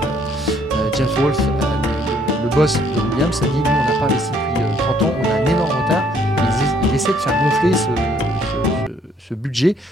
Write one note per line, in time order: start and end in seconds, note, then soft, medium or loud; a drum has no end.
0.02 0.67 D2 loud
0.02 0.46 D4 medium
0.02 high bongo medium
0.02 high conga soft
0.02 long guiro medium
0.02 maracas medium
0.25 high conga soft
0.25 maracas soft
0.48 0.70 A4 medium
0.48 high bongo medium
0.48 high conga medium
0.48 high timbale medium
0.48 short guiro medium
0.48 maracas soft
0.70 0.81 D2 loud
0.70 1.15 C#5 medium
0.70 high bongo soft
0.70 high conga soft
0.70 short guiro medium
0.70 maracas medium
0.82 0.93 A#1 medium
0.93 1.36 A1 loud
0.93 high bongo medium
0.93 high conga soft
0.93 high timbale medium
0.93 long guiro medium
0.93 maracas medium
1.15 1.60 G4 medium
1.15 high bongo soft
1.15 high conga soft
1.15 high timbale loud
1.15 maracas soft
1.38 1.81 C#2 loud
1.38 high bongo medium
1.38 low bongo medium
1.38 high conga medium
1.38 high timbale medium
1.38 short guiro medium
1.38 maracas soft
1.61 2.06 D4 medium
1.61 high bongo soft
1.61 high conga medium
1.61 short guiro medium
1.61 maracas medium
1.83 2.49 D2 medium
1.83 high bongo medium
1.83 high conga soft
1.83 high timbale medium
1.83 long guiro medium
1.83 maracas medium
2.06 2.29 A4 medium
2.06 high conga soft
2.06 high timbale medium
2.06 maracas soft
2.28 2.51 D4 medium
2.28 high bongo medium
2.28 high conga medium
2.28 short guiro medium
2.28 maracas soft
2.51 2.63 D2 loud
2.51 2.96 G4 medium
2.51 high bongo soft
2.51 high conga soft
2.51 short guiro medium
2.51 maracas medium
2.63 2.74 A1 medium
2.74 2.96 G1 loud
2.74 high bongo medium
2.74 high conga soft
2.74 low conga medium
2.74 high timbale medium
2.74 long guiro medium
2.74 maracas medium
2.96 3.18 A1 medium
2.96 3.42 D5 medium
2.96 high bongo soft
2.96 high conga medium
2.96 high timbale medium
2.96 maracas soft
3.12 high timbale medium
3.19 3.40 A#1 medium
3.19 high bongo loud
3.19 short guiro medium
3.19 maracas soft
3.27 low timbale medium
3.41 3.63 C#2 medium
3.41 3.65 A4 medium
3.41 low bongo medium
3.41 low conga medium
3.41 low timbale medium
3.41 short guiro medium
3.41 maracas medium
3.64 3.97 D2 medium
3.64 3.88 D4 medium
3.64 4.07 A5 loud
3.64 high bongo medium
3.64 high conga soft
3.64 high timbale medium
3.64 long guiro medium
3.64 maracas medium
3.87 4.32 A4 medium
3.87 high bongo soft
3.87 high conga soft
3.87 maracas soft
3.99 4.32 A1 medium
4.09 4.34 G5 loud
4.09 high bongo medium
4.09 high conga loud
4.09 high timbale medium
4.09 low timbale medium
4.09 short guiro medium
4.09 maracas medium
4.32 4.55 E2 medium
4.32 4.78 G4 medium
4.32 4.78 F5 medium
4.32 high bongo soft
4.32 high conga soft
4.32 high timbale medium
4.32 short guiro medium
4.32 maracas soft
4.55 4.78 A1 loud
4.55 high bongo medium
4.55 high conga soft
4.55 long guiro medium
4.55 maracas medium
4.78 5.00 A1 medium
4.78 5.01 C#5 medium
4.78 high bongo soft
4.78 high conga soft
4.78 high timbale loud
4.78 maracas soft
5.00 5.12 E2 loud
5.00 5.24 G4 medium
5.00 5.48 E5 medium
5.00 high bongo soft
5.00 low bongo medium
5.00 high conga medium
5.00 low timbale medium
5.00 short guiro medium
5.00 maracas medium
5.13 5.46 C#2 medium
5.23 5.68 A4 medium
5.23 high conga medium
5.23 high timbale medium
5.23 short guiro medium
5.23 maracas soft
5.46 5.79 D2 loud
5.46 5.72 D5 loud
5.46 high bongo medium
5.46 high conga soft
5.46 high timbale medium
5.46 long guiro medium
5.46 maracas medium
5.69 6.14 D5 medium
5.69 6.15 A5 loud
5.69 high bongo soft
5.69 high conga soft
5.69 maracas soft
5.81 6.13 A1 medium
5.91 high bongo medium
5.91 high conga medium
5.91 high timbale medium
5.91 low timbale medium
5.91 short guiro medium
5.91 maracas medium
6.14 6.36 G#1 loud
6.14 6.37 G4 medium
6.14 7.02 G5 loud
6.14 high bongo soft
6.14 high conga soft
6.14 short guiro medium
6.14 maracas soft
6.37 6.59 G1 loud
6.37 6.60 D4 medium
6.37 high bongo medium
6.37 high conga soft
6.37 low conga medium
6.37 high timbale loud
6.37 long guiro medium
6.37 maracas medium
6.60 6.82 G1 medium
6.60 7.04 G4 medium
6.60 high bongo soft
6.60 high conga soft
6.60 high timbale medium
6.60 maracas soft
6.83 6.94 D2 loud
6.83 high bongo soft
6.83 low bongo medium
6.83 high conga medium
6.83 low timbale medium
6.83 short guiro medium
6.83 maracas medium
6.95 7.27 G1 medium
7.05 7.27 D5 medium
7.05 high conga soft
7.05 high timbale loud
7.05 short guiro medium
7.05 maracas soft
7.28 7.61 D2 medium
7.28 7.50 D4 medium
7.28 7.71 A5 loud
7.28 high bongo medium
7.28 high conga soft
7.28 high timbale medium
7.28 long guiro medium
7.28 maracas medium
7.51 7.95 A4 medium
7.51 high bongo soft
7.51 high conga soft
7.51 maracas soft
7.62 7.95 A1 medium
7.73 7.94 G5 medium
7.73 high bongo medium
7.73 high conga loud
7.73 high timbale medium
7.73 low timbale medium
7.73 short guiro medium
7.73 maracas medium
7.96 8.18 D2 loud
7.96 8.40 G4 medium
7.96 8.39 F5 medium
7.96 high bongo soft
7.96 high conga soft
7.96 high timbale medium
7.96 short guiro medium
7.96 maracas soft
8.19 8.41 A1 loud
8.19 high bongo medium
8.19 high conga soft
8.19 long guiro medium
8.19 maracas medium
8.41 8.63 A1 medium
8.41 8.63 C#5 medium
8.41 high bongo soft
8.41 high conga soft
8.41 high timbale loud
8.41 maracas soft
8.64 8.75 E2 loud
8.64 8.86 G4 medium
8.64 high bongo soft
8.64 low bongo loud
8.64 high conga medium
8.64 low timbale medium
8.64 short guiro medium
8.64 maracas medium
8.69 8.87 E5 medium
8.76 8.87 A1 medium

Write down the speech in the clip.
James Wolfe, le, boss de Williams, a dit Nous, on n'a pas investi depuis euh, 30 ans. On a un énorme retard. Et il, il essaie de faire gonfler ce, ce- budget